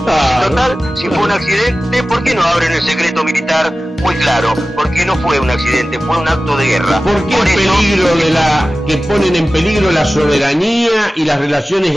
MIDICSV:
0, 0, Header, 1, 7, 480
1, 0, Start_track
1, 0, Tempo, 578035
1, 1387, Time_signature, 4, 2, 24, 8
1, 8637, End_track
2, 0, Start_track
2, 0, Title_t, "Glockenspiel"
2, 0, Program_c, 0, 9
2, 0, Note_on_c, 0, 85, 79
2, 444, Note_off_c, 0, 85, 0
2, 445, Note_on_c, 0, 87, 82
2, 549, Note_off_c, 0, 87, 0
2, 686, Note_on_c, 0, 90, 91
2, 1171, Note_off_c, 0, 90, 0
2, 1184, Note_on_c, 0, 92, 86
2, 1412, Note_off_c, 0, 92, 0
2, 1417, Note_on_c, 0, 90, 80
2, 2330, Note_off_c, 0, 90, 0
2, 3316, Note_on_c, 0, 92, 107
2, 3795, Note_on_c, 0, 90, 100
2, 3807, Note_off_c, 0, 92, 0
2, 4285, Note_on_c, 0, 87, 96
2, 4286, Note_off_c, 0, 90, 0
2, 4635, Note_off_c, 0, 87, 0
2, 4645, Note_on_c, 0, 87, 94
2, 5007, Note_off_c, 0, 87, 0
2, 5008, Note_on_c, 0, 85, 78
2, 6404, Note_off_c, 0, 85, 0
2, 7898, Note_on_c, 0, 87, 78
2, 8128, Note_off_c, 0, 87, 0
2, 8137, Note_on_c, 0, 90, 98
2, 8491, Note_off_c, 0, 90, 0
2, 8500, Note_on_c, 0, 90, 98
2, 8637, Note_off_c, 0, 90, 0
2, 8637, End_track
3, 0, Start_track
3, 0, Title_t, "String machine"
3, 0, Program_c, 1, 50
3, 3303, Note_on_c, 1, 73, 89
3, 3305, Note_on_c, 1, 85, 88
3, 3310, Note_on_c, 1, 82, 74
3, 3311, Note_on_c, 1, 75, 76
3, 7113, Note_off_c, 1, 82, 0
3, 7114, Note_off_c, 1, 75, 0
3, 7143, Note_on_c, 1, 78, 76
3, 7145, Note_on_c, 1, 80, 77
3, 8637, Note_off_c, 1, 73, 0
3, 8637, Note_off_c, 1, 78, 0
3, 8637, Note_off_c, 1, 80, 0
3, 8637, Note_off_c, 1, 85, 0
3, 8637, End_track
4, 0, Start_track
4, 0, Title_t, "Tine electric piano"
4, 0, Program_c, 2, 4
4, 0, Control_c, 2, 64, 127
4, 0, Note_on_c, 2, 54, 88
4, 0, Note_on_c, 2, 59, 86
4, 0, Note_on_c, 2, 63, 78
4, 0, Note_on_c, 2, 70, 90
4, 419, Note_off_c, 2, 54, 0
4, 419, Note_on_c, 2, 54, 70
4, 430, Note_off_c, 2, 59, 0
4, 430, Note_on_c, 2, 59, 60
4, 433, Note_off_c, 2, 63, 0
4, 433, Note_on_c, 2, 63, 64
4, 443, Note_off_c, 2, 70, 0
4, 443, Note_on_c, 2, 70, 76
4, 1077, Note_off_c, 2, 54, 0
4, 1082, Note_off_c, 2, 59, 0
4, 1084, Note_off_c, 2, 63, 0
4, 1089, Note_off_c, 2, 70, 0
4, 1390, Note_on_c, 2, 54, 65
4, 1399, Note_on_c, 2, 59, 61
4, 1404, Note_on_c, 2, 63, 62
4, 1411, Note_on_c, 2, 70, 70
4, 2043, Note_off_c, 2, 54, 0
4, 2047, Note_off_c, 2, 59, 0
4, 2050, Note_off_c, 2, 63, 0
4, 2054, Note_off_c, 2, 70, 0
4, 2343, Note_on_c, 2, 54, 77
4, 2348, Note_on_c, 2, 59, 75
4, 2361, Note_on_c, 2, 63, 65
4, 2365, Note_on_c, 2, 70, 87
4, 3000, Note_off_c, 2, 54, 0
4, 3002, Note_off_c, 2, 59, 0
4, 3009, Note_off_c, 2, 63, 0
4, 3011, Note_off_c, 2, 70, 0
4, 3305, Note_on_c, 2, 70, 75
4, 3312, Note_on_c, 2, 61, 59
4, 3318, Note_on_c, 2, 63, 62
4, 3320, Control_c, 2, 64, 0
4, 3322, Note_on_c, 2, 71, 76
4, 3464, Control_c, 2, 64, 127
4, 3961, Note_off_c, 2, 70, 0
4, 3964, Note_off_c, 2, 61, 0
4, 3967, Note_off_c, 2, 63, 0
4, 3969, Note_off_c, 2, 71, 0
4, 4257, Note_on_c, 2, 70, 66
4, 4270, Note_on_c, 2, 61, 63
4, 4270, Note_on_c, 2, 63, 68
4, 4282, Note_on_c, 2, 59, 82
4, 4916, Note_off_c, 2, 70, 0
4, 4922, Note_off_c, 2, 61, 0
4, 4923, Note_off_c, 2, 63, 0
4, 4928, Note_off_c, 2, 59, 0
4, 5222, Note_on_c, 2, 70, 72
4, 5232, Note_on_c, 2, 61, 69
4, 5239, Note_on_c, 2, 63, 65
4, 5246, Note_on_c, 2, 59, 85
4, 5878, Note_off_c, 2, 70, 0
4, 5883, Note_off_c, 2, 61, 0
4, 5887, Note_off_c, 2, 63, 0
4, 5890, Note_off_c, 2, 59, 0
4, 6176, Note_on_c, 2, 70, 80
4, 6187, Note_on_c, 2, 61, 73
4, 6192, Note_on_c, 2, 63, 84
4, 6196, Note_on_c, 2, 59, 94
4, 6834, Note_off_c, 2, 70, 0
4, 6840, Note_off_c, 2, 61, 0
4, 6842, Note_off_c, 2, 63, 0
4, 6845, Note_off_c, 2, 59, 0
4, 7138, Note_on_c, 2, 56, 78
4, 7146, Note_on_c, 2, 61, 73
4, 7155, Control_c, 2, 64, 0
4, 7155, Note_on_c, 2, 66, 76
4, 7157, Note_on_c, 2, 71, 92
4, 7324, Control_c, 2, 64, 127
4, 7795, Note_off_c, 2, 56, 0
4, 7799, Note_off_c, 2, 61, 0
4, 7803, Note_off_c, 2, 66, 0
4, 7805, Note_off_c, 2, 71, 0
4, 8090, Note_on_c, 2, 56, 79
4, 8099, Note_on_c, 2, 61, 67
4, 8102, Note_on_c, 2, 66, 70
4, 8115, Note_on_c, 2, 71, 88
4, 8637, Note_off_c, 2, 56, 0
4, 8637, Note_off_c, 2, 61, 0
4, 8637, Note_off_c, 2, 66, 0
4, 8637, Note_off_c, 2, 71, 0
4, 8637, End_track
5, 0, Start_track
5, 0, Title_t, "Clean electric guitar"
5, 0, Program_c, 3, 27
5, 0, Note_on_c, 3, 47, 75
5, 0, Note_on_c, 3, 51, 72
5, 0, Note_on_c, 3, 58, 49
5, 0, Note_on_c, 3, 63, 58
5, 0, Note_on_c, 3, 66, 66
5, 182, Note_off_c, 3, 66, 0
5, 185, Note_on_c, 3, 66, 66
5, 420, Note_off_c, 3, 63, 0
5, 423, Note_on_c, 3, 63, 58
5, 435, Note_off_c, 3, 51, 0
5, 659, Note_off_c, 3, 58, 0
5, 663, Note_on_c, 3, 58, 56
5, 901, Note_off_c, 3, 63, 0
5, 905, Note_on_c, 3, 63, 53
5, 1149, Note_off_c, 3, 58, 0
5, 1152, Note_on_c, 3, 58, 55
5, 1383, Note_off_c, 3, 47, 0
5, 1393, Note_on_c, 3, 47, 73
5, 1394, Note_off_c, 3, 66, 0
5, 1397, Note_on_c, 3, 66, 58
5, 1628, Note_off_c, 3, 58, 0
5, 1631, Note_on_c, 3, 58, 48
5, 1868, Note_off_c, 3, 63, 0
5, 1872, Note_on_c, 3, 63, 58
5, 2110, Note_off_c, 3, 66, 0
5, 2113, Note_on_c, 3, 66, 57
5, 2349, Note_off_c, 3, 63, 0
5, 2352, Note_on_c, 3, 63, 56
5, 2592, Note_off_c, 3, 58, 0
5, 2595, Note_on_c, 3, 58, 54
5, 2834, Note_off_c, 3, 63, 0
5, 2837, Note_on_c, 3, 63, 58
5, 3072, Note_off_c, 3, 58, 0
5, 3075, Note_on_c, 3, 58, 56
5, 3303, Note_off_c, 3, 47, 0
5, 3313, Note_on_c, 3, 47, 79
5, 3551, Note_on_c, 3, 51, 55
5, 3786, Note_off_c, 3, 58, 0
5, 3789, Note_on_c, 3, 58, 63
5, 4029, Note_off_c, 3, 63, 0
5, 4033, Note_on_c, 3, 61, 69
5, 4261, Note_off_c, 3, 58, 0
5, 4271, Note_on_c, 3, 58, 62
5, 4504, Note_off_c, 3, 51, 0
5, 4514, Note_on_c, 3, 51, 58
5, 4746, Note_off_c, 3, 61, 0
5, 4749, Note_on_c, 3, 61, 68
5, 4975, Note_off_c, 3, 58, 0
5, 4984, Note_on_c, 3, 58, 66
5, 5020, Note_off_c, 3, 66, 0
5, 5210, Note_off_c, 3, 47, 0
5, 5220, Note_on_c, 3, 47, 81
5, 5461, Note_off_c, 3, 51, 0
5, 5471, Note_on_c, 3, 51, 56
5, 5703, Note_off_c, 3, 58, 0
5, 5713, Note_on_c, 3, 58, 64
5, 5941, Note_off_c, 3, 61, 0
5, 5944, Note_on_c, 3, 61, 67
5, 6171, Note_off_c, 3, 58, 0
5, 6181, Note_on_c, 3, 58, 67
5, 6416, Note_off_c, 3, 51, 0
5, 6426, Note_on_c, 3, 51, 62
5, 6663, Note_off_c, 3, 61, 0
5, 6666, Note_on_c, 3, 61, 72
5, 6897, Note_off_c, 3, 58, 0
5, 6907, Note_on_c, 3, 58, 58
5, 7141, Note_off_c, 3, 47, 0
5, 7145, Note_on_c, 3, 49, 88
5, 7194, Note_off_c, 3, 51, 0
5, 7194, Note_off_c, 3, 58, 0
5, 7389, Note_on_c, 3, 56, 53
5, 7631, Note_on_c, 3, 59, 65
5, 7656, Note_off_c, 3, 61, 0
5, 7865, Note_on_c, 3, 66, 69
5, 8095, Note_off_c, 3, 59, 0
5, 8099, Note_on_c, 3, 59, 66
5, 8335, Note_off_c, 3, 56, 0
5, 8345, Note_on_c, 3, 56, 62
5, 8578, Note_off_c, 3, 66, 0
5, 8581, Note_on_c, 3, 66, 71
5, 8637, Note_off_c, 3, 49, 0
5, 8637, Note_off_c, 3, 56, 0
5, 8637, Note_off_c, 3, 59, 0
5, 8637, Note_off_c, 3, 66, 0
5, 8637, End_track
6, 0, Start_track
6, 0, Title_t, "Picked electric bass"
6, 0, Program_c, 4, 34
6, 0, Note_on_c, 4, 35, 73
6, 112, Note_off_c, 4, 35, 0
6, 185, Note_on_c, 4, 34, 78
6, 569, Note_off_c, 4, 34, 0
6, 665, Note_on_c, 4, 30, 74
6, 857, Note_off_c, 4, 30, 0
6, 915, Note_on_c, 4, 42, 81
6, 1103, Note_off_c, 4, 42, 0
6, 1149, Note_on_c, 4, 39, 78
6, 1340, Note_off_c, 4, 39, 0
6, 1385, Note_on_c, 4, 35, 83
6, 1674, Note_off_c, 4, 35, 0
6, 1755, Note_on_c, 4, 37, 75
6, 1848, Note_off_c, 4, 37, 0
6, 1882, Note_on_c, 4, 39, 71
6, 2068, Note_off_c, 4, 39, 0
6, 2114, Note_on_c, 4, 35, 81
6, 2304, Note_off_c, 4, 35, 0
6, 3310, Note_on_c, 4, 35, 97
6, 3879, Note_off_c, 4, 35, 0
6, 4027, Note_on_c, 4, 35, 88
6, 4275, Note_off_c, 4, 35, 0
6, 4275, Note_on_c, 4, 37, 96
6, 4464, Note_off_c, 4, 37, 0
6, 4507, Note_on_c, 4, 37, 82
6, 4748, Note_off_c, 4, 37, 0
6, 4748, Note_on_c, 4, 39, 87
6, 4940, Note_off_c, 4, 39, 0
6, 4985, Note_on_c, 4, 34, 93
6, 5178, Note_off_c, 4, 34, 0
6, 5225, Note_on_c, 4, 35, 101
6, 5418, Note_off_c, 4, 35, 0
6, 5462, Note_on_c, 4, 35, 107
6, 5656, Note_off_c, 4, 35, 0
6, 5703, Note_on_c, 4, 37, 88
6, 5946, Note_on_c, 4, 42, 94
6, 5958, Note_off_c, 4, 37, 0
6, 6138, Note_off_c, 4, 42, 0
6, 6194, Note_on_c, 4, 35, 96
6, 6383, Note_off_c, 4, 35, 0
6, 6424, Note_on_c, 4, 37, 72
6, 6617, Note_off_c, 4, 37, 0
6, 6664, Note_on_c, 4, 30, 94
6, 6857, Note_off_c, 4, 30, 0
6, 6908, Note_on_c, 4, 35, 89
6, 7099, Note_off_c, 4, 35, 0
6, 7146, Note_on_c, 4, 37, 105
6, 7715, Note_off_c, 4, 37, 0
6, 7869, Note_on_c, 4, 37, 104
6, 8059, Note_off_c, 4, 37, 0
6, 8109, Note_on_c, 4, 39, 89
6, 8300, Note_off_c, 4, 39, 0
6, 8338, Note_on_c, 4, 37, 87
6, 8533, Note_off_c, 4, 37, 0
6, 8588, Note_on_c, 4, 39, 91
6, 8637, Note_off_c, 4, 39, 0
6, 8637, End_track
7, 0, Start_track
7, 0, Title_t, "Drums"
7, 184, Note_on_c, 9, 36, 83
7, 191, Note_on_c, 9, 42, 74
7, 267, Note_off_c, 9, 36, 0
7, 274, Note_off_c, 9, 42, 0
7, 298, Note_on_c, 9, 42, 47
7, 381, Note_off_c, 9, 42, 0
7, 428, Note_on_c, 9, 42, 86
7, 433, Note_on_c, 9, 36, 86
7, 511, Note_off_c, 9, 42, 0
7, 516, Note_off_c, 9, 36, 0
7, 558, Note_on_c, 9, 42, 34
7, 641, Note_off_c, 9, 42, 0
7, 663, Note_on_c, 9, 36, 85
7, 674, Note_on_c, 9, 42, 68
7, 746, Note_off_c, 9, 36, 0
7, 757, Note_off_c, 9, 42, 0
7, 794, Note_on_c, 9, 42, 49
7, 877, Note_off_c, 9, 42, 0
7, 924, Note_on_c, 9, 38, 111
7, 1007, Note_off_c, 9, 38, 0
7, 1147, Note_on_c, 9, 42, 65
7, 1230, Note_off_c, 9, 42, 0
7, 1275, Note_on_c, 9, 42, 52
7, 1358, Note_off_c, 9, 42, 0
7, 1381, Note_on_c, 9, 42, 82
7, 1387, Note_on_c, 9, 36, 96
7, 1464, Note_off_c, 9, 42, 0
7, 1470, Note_off_c, 9, 36, 0
7, 1504, Note_on_c, 9, 42, 32
7, 1517, Note_on_c, 9, 38, 35
7, 1587, Note_off_c, 9, 42, 0
7, 1600, Note_off_c, 9, 38, 0
7, 1626, Note_on_c, 9, 42, 69
7, 1709, Note_off_c, 9, 42, 0
7, 1734, Note_on_c, 9, 42, 57
7, 1817, Note_off_c, 9, 42, 0
7, 1880, Note_on_c, 9, 38, 93
7, 1963, Note_off_c, 9, 38, 0
7, 1984, Note_on_c, 9, 42, 30
7, 2068, Note_off_c, 9, 42, 0
7, 2113, Note_on_c, 9, 42, 74
7, 2196, Note_off_c, 9, 42, 0
7, 2220, Note_on_c, 9, 42, 45
7, 2303, Note_off_c, 9, 42, 0
7, 3303, Note_on_c, 9, 54, 49
7, 3305, Note_on_c, 9, 49, 90
7, 3308, Note_on_c, 9, 36, 105
7, 3386, Note_off_c, 9, 54, 0
7, 3388, Note_off_c, 9, 49, 0
7, 3391, Note_off_c, 9, 36, 0
7, 3423, Note_on_c, 9, 42, 35
7, 3436, Note_on_c, 9, 38, 39
7, 3506, Note_off_c, 9, 42, 0
7, 3519, Note_off_c, 9, 38, 0
7, 3541, Note_on_c, 9, 54, 46
7, 3544, Note_on_c, 9, 42, 69
7, 3624, Note_off_c, 9, 54, 0
7, 3627, Note_off_c, 9, 42, 0
7, 3657, Note_on_c, 9, 42, 61
7, 3740, Note_off_c, 9, 42, 0
7, 3779, Note_on_c, 9, 54, 76
7, 3800, Note_on_c, 9, 38, 103
7, 3862, Note_off_c, 9, 54, 0
7, 3883, Note_off_c, 9, 38, 0
7, 4026, Note_on_c, 9, 36, 96
7, 4030, Note_on_c, 9, 42, 86
7, 4109, Note_off_c, 9, 36, 0
7, 4113, Note_off_c, 9, 42, 0
7, 4140, Note_on_c, 9, 42, 52
7, 4223, Note_off_c, 9, 42, 0
7, 4259, Note_on_c, 9, 54, 31
7, 4270, Note_on_c, 9, 42, 94
7, 4274, Note_on_c, 9, 36, 97
7, 4342, Note_off_c, 9, 54, 0
7, 4353, Note_off_c, 9, 42, 0
7, 4357, Note_off_c, 9, 36, 0
7, 4399, Note_on_c, 9, 42, 35
7, 4482, Note_off_c, 9, 42, 0
7, 4501, Note_on_c, 9, 54, 46
7, 4506, Note_on_c, 9, 36, 96
7, 4522, Note_on_c, 9, 42, 70
7, 4584, Note_off_c, 9, 54, 0
7, 4589, Note_off_c, 9, 36, 0
7, 4605, Note_off_c, 9, 42, 0
7, 4636, Note_on_c, 9, 42, 58
7, 4719, Note_off_c, 9, 42, 0
7, 4745, Note_on_c, 9, 54, 73
7, 4763, Note_on_c, 9, 38, 113
7, 4828, Note_off_c, 9, 54, 0
7, 4846, Note_off_c, 9, 38, 0
7, 4985, Note_on_c, 9, 54, 47
7, 4987, Note_on_c, 9, 42, 70
7, 5068, Note_off_c, 9, 54, 0
7, 5070, Note_off_c, 9, 42, 0
7, 5115, Note_on_c, 9, 42, 54
7, 5198, Note_off_c, 9, 42, 0
7, 5225, Note_on_c, 9, 42, 93
7, 5225, Note_on_c, 9, 54, 50
7, 5226, Note_on_c, 9, 36, 101
7, 5308, Note_off_c, 9, 42, 0
7, 5308, Note_off_c, 9, 54, 0
7, 5309, Note_off_c, 9, 36, 0
7, 5363, Note_on_c, 9, 38, 43
7, 5446, Note_off_c, 9, 38, 0
7, 5459, Note_on_c, 9, 54, 45
7, 5476, Note_on_c, 9, 42, 67
7, 5542, Note_off_c, 9, 54, 0
7, 5559, Note_off_c, 9, 42, 0
7, 5583, Note_on_c, 9, 42, 66
7, 5666, Note_off_c, 9, 42, 0
7, 5692, Note_on_c, 9, 54, 77
7, 5731, Note_on_c, 9, 38, 111
7, 5775, Note_off_c, 9, 54, 0
7, 5814, Note_off_c, 9, 38, 0
7, 5831, Note_on_c, 9, 42, 37
7, 5914, Note_off_c, 9, 42, 0
7, 5955, Note_on_c, 9, 42, 76
7, 6038, Note_off_c, 9, 42, 0
7, 6063, Note_on_c, 9, 42, 55
7, 6146, Note_off_c, 9, 42, 0
7, 6180, Note_on_c, 9, 54, 30
7, 6191, Note_on_c, 9, 42, 90
7, 6194, Note_on_c, 9, 36, 105
7, 6263, Note_off_c, 9, 54, 0
7, 6274, Note_off_c, 9, 42, 0
7, 6277, Note_off_c, 9, 36, 0
7, 6316, Note_on_c, 9, 42, 37
7, 6399, Note_off_c, 9, 42, 0
7, 6415, Note_on_c, 9, 54, 50
7, 6424, Note_on_c, 9, 36, 91
7, 6434, Note_on_c, 9, 42, 71
7, 6498, Note_off_c, 9, 54, 0
7, 6507, Note_off_c, 9, 36, 0
7, 6517, Note_off_c, 9, 42, 0
7, 6550, Note_on_c, 9, 42, 57
7, 6633, Note_off_c, 9, 42, 0
7, 6664, Note_on_c, 9, 54, 72
7, 6681, Note_on_c, 9, 38, 113
7, 6747, Note_off_c, 9, 54, 0
7, 6764, Note_off_c, 9, 38, 0
7, 6904, Note_on_c, 9, 54, 48
7, 6907, Note_on_c, 9, 42, 74
7, 6987, Note_off_c, 9, 54, 0
7, 6990, Note_off_c, 9, 42, 0
7, 7028, Note_on_c, 9, 42, 57
7, 7111, Note_off_c, 9, 42, 0
7, 7145, Note_on_c, 9, 42, 91
7, 7146, Note_on_c, 9, 36, 104
7, 7147, Note_on_c, 9, 54, 47
7, 7228, Note_off_c, 9, 42, 0
7, 7229, Note_off_c, 9, 36, 0
7, 7230, Note_off_c, 9, 54, 0
7, 7265, Note_on_c, 9, 42, 40
7, 7348, Note_off_c, 9, 42, 0
7, 7383, Note_on_c, 9, 54, 48
7, 7386, Note_on_c, 9, 42, 75
7, 7466, Note_off_c, 9, 54, 0
7, 7469, Note_off_c, 9, 42, 0
7, 7496, Note_on_c, 9, 42, 65
7, 7579, Note_off_c, 9, 42, 0
7, 7619, Note_on_c, 9, 54, 79
7, 7636, Note_on_c, 9, 38, 100
7, 7702, Note_off_c, 9, 54, 0
7, 7719, Note_off_c, 9, 38, 0
7, 7746, Note_on_c, 9, 42, 37
7, 7829, Note_off_c, 9, 42, 0
7, 7866, Note_on_c, 9, 36, 99
7, 7869, Note_on_c, 9, 54, 32
7, 7872, Note_on_c, 9, 42, 87
7, 7949, Note_off_c, 9, 36, 0
7, 7952, Note_off_c, 9, 54, 0
7, 7955, Note_off_c, 9, 42, 0
7, 7984, Note_on_c, 9, 42, 51
7, 8067, Note_off_c, 9, 42, 0
7, 8099, Note_on_c, 9, 42, 91
7, 8111, Note_on_c, 9, 36, 91
7, 8182, Note_off_c, 9, 42, 0
7, 8194, Note_off_c, 9, 36, 0
7, 8226, Note_on_c, 9, 42, 32
7, 8309, Note_off_c, 9, 42, 0
7, 8341, Note_on_c, 9, 36, 86
7, 8343, Note_on_c, 9, 54, 50
7, 8347, Note_on_c, 9, 42, 77
7, 8424, Note_off_c, 9, 36, 0
7, 8426, Note_off_c, 9, 54, 0
7, 8430, Note_off_c, 9, 42, 0
7, 8470, Note_on_c, 9, 42, 54
7, 8553, Note_off_c, 9, 42, 0
7, 8582, Note_on_c, 9, 54, 72
7, 8594, Note_on_c, 9, 38, 107
7, 8637, Note_off_c, 9, 38, 0
7, 8637, Note_off_c, 9, 54, 0
7, 8637, End_track
0, 0, End_of_file